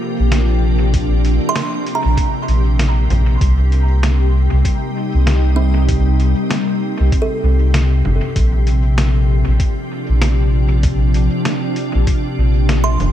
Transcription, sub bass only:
0.20 A#1
2.05 A#1
2.48 A#1
3.10 A#1
3.41 C2
4.52 C2
5.14 C2
7.00 C2
7.43 C2
8.05 G1
8.36 A#1
9.47 A#1
10.09 A#1
11.95 A#1
12.38 A#1
13.00 F1

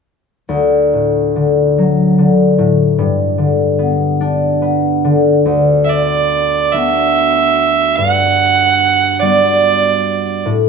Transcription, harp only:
0.49 D2
0.94 A2
1.36 D3
1.78 F#3
2.18 D3
2.58 A2
2.99 G2
3.38 D3
3.79 B3
4.21 D4
4.62 B3
5.04 D3
5.45 D2
6.74 B3 D4 F#4
7.98 G2
9.22 G3 B3 F#4
10.45 A2

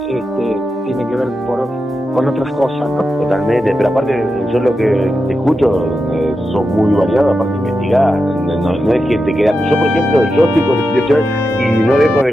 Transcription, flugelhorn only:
Already playing: D#4
0.11 D4
0.89 D4
1.28 G4
1.67 F4
2.06 D#4
2.45 D4
2.83 F#4
3.23 A4
3.62 A4
4.00 G4
4.40 D4
4.79 D#4
5.58 D#4
6.37 D4
7.93 D4
8.73 D#4
9.51 A#3
10.30 D4
11.08 C4

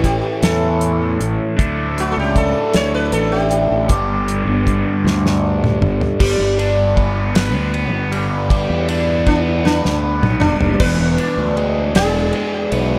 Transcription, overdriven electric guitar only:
Already playing: A2 E3 A3 C#4 E4
1.57 D3 A3 D4 E4
3.89 G2 D3 G3 B3 D4 G4
6.20 G3
6.59 D4
6.97 B3
7.35 B4
7.73 B3
8.12 G3
8.49 G3
8.89 D4
9.27 B3
9.65 B4
10.04 B3
10.43 G3
10.80 E2
11.18 D4
11.56 G#3
11.95 D4
12.34 G#3
12.72 B3

